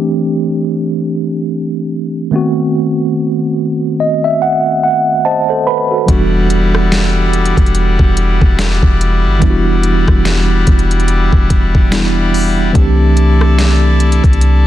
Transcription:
Already playing: E3 A3 C4 D4 G4
2.31 D#3 A3 B3 C4
2.36 F#4
4.00 D#5
4.24 E5
4.42 F#5
4.83 F#5
5.25 C5 D#5 A5
5.49 A4 C5
5.67 B4 B5
5.91 F#4 A4
6.06 E1 E3 G3 B3 D4 E4 D5 F#5, kick, closed hi-hat
6.11 F#4
6.50 closed hi-hat
6.75 cross-stick
6.92 snare, closed hi-hat
7.33 closed hi-hat
7.45 closed hi-hat
7.57 E1, kick, closed hi-hat
7.66 closed hi-hat
7.75 closed hi-hat
7.99 E1, kick
8.17 closed hi-hat
8.41 E1, kick
8.59 snare, closed hi-hat
8.83 E1, kick
9.01 closed hi-hat
9.25 G1
9.39 E1 E3 G3 B3 D4, kick, closed hi-hat
9.44 E4
9.50 F#4
9.83 closed hi-hat
10.08 E1, kick, cross-stick
10.25 snare, closed hi-hat
10.67 E1, kick, closed hi-hat
10.79 closed hi-hat
10.91 closed hi-hat
11.00 closed hi-hat
11.08 closed hi-hat
11.33 E1, kick
11.50 kick, closed hi-hat
11.75 kick
11.91 E3 G3 B3 D4 E4, snare, closed hi-hat
12.34 open hi-hat
12.73 C2 E3 A3 C4 D4 A4 A5, kick, closed hi-hat
12.77 G4
13.17 closed hi-hat
13.41 cross-stick
13.59 snare, closed hi-hat
14.00 closed hi-hat
14.12 closed hi-hat
14.24 C2, kick, closed hi-hat
14.33 closed hi-hat
14.41 closed hi-hat

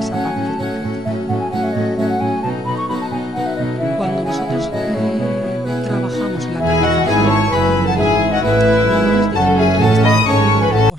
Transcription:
Already playing: A2 F#3 C#4 A4 E5
0.13 A2 F#3 C#4 F#4 A4 C#5 F#5
0.25 G#5
0.36 A2 F#3 C#4 A4
0.48 A5
0.59 A2 F#3 C#4 F#4 A4 C#5
0.82 A2 F#3 C#4 A4
1.05 A2 F#3 C#4 A4 E5
1.28 A2 F#3 C#4 A4 F#5
1.40 G#5
1.51 A2 F#3 C#4 F#4 A4 C#5 F#5
1.63 E5
1.73 A2 F#3 C#4 A4 D#5
1.97 A2 F#3 C#4 F#4 A4 C#5 E5
2.09 F#5
2.20 A2 F#3 C#4 A4 G#5
2.43 B2 F#3 D#4 A4 A5
2.65 B2 F#3 D#4 A4 B5
2.78 C#6
2.89 B2 F#3 D#4 F#4 A4 B4 B5
3.01 A5
3.11 B2 F#3 D#4 A4 G#5
3.34 B2 F#3 D#4 F#4 A4 B4 F#5
3.47 E5
3.56 B2 F#3 D#4 A4 D#5
3.79 C#3 E3 E4 G#4 E5
4.03 C#3 E3 E4 G#4 F#5
4.14 E5
4.24 C#3 E3 C#4 E4 G#4 G#5
4.37 F#5
4.47 C#3 E3 E4 G#4 E5
4.71 A2 F#3 C#4 E4 F#4 A4 D#5
4.95 A2 F#3 E4 A4 C#5
5.18 B2 B3 E4 G#4 C#5
5.42 B2 B3 E4 G#4
5.65 B2 G#3 B3 E4 G#4 B4
5.88 B2 B3 E4 G#4
6.12 B2 B3 D#4 F#4
6.36 B2 B3 D#4 F#4
6.59 E1 E2 E4 G#4 E5 G#5
6.83 F#4 D#5 F#5
7.06 G#1 G#2 B3 E4 G#4 E5 G#5
7.28 C#5 A5 C#6
7.51 F#1 F#2 B3 E4 G#4 B4 G#5 B5
7.86 A4 F#5 A5
7.97 G#1 G#2 G#3 E4 G#4 E5 G#5
8.32 F#4 D#5 F#5
8.43 A1 A2 B3 E4 G#4 B4 E5
8.89 G#1 G#2 B3 E4 G#4
9.35 F#1 F#2 C#4 A4 F#5 A5
9.58 G#4 E5 G#5
9.81 A1 A2 C#4 F#4 A4 F#5 A5
10.04 D#5 B5 D#6
10.27 G#1 G#2 C#4 F#4 A4 C#5 A5 C#6
10.61 B4 G#5 B5
10.72 A1 A2 C#4 A4 F#5 A5

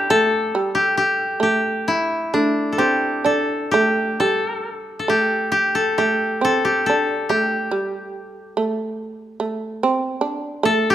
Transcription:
Already playing: G4
0.10 A3 A4
0.55 G3
0.75 G4
0.97 G4
1.40 A3 G4
1.88 E4
2.34 A3 D4
2.72 A4
2.78 C4 G4
3.24 D4 A4
3.71 A3 G4
4.20 G3 A4
4.99 A4
5.08 A3 G4
5.52 G4
5.75 A4
5.98 A3 G4
6.41 C4 A4
6.65 G4
6.86 D4 A4
7.29 A3 G4
7.71 G3
8.57 A3
9.40 A3
9.83 C4
10.21 D4
10.63 A3 A4
10.90 G4

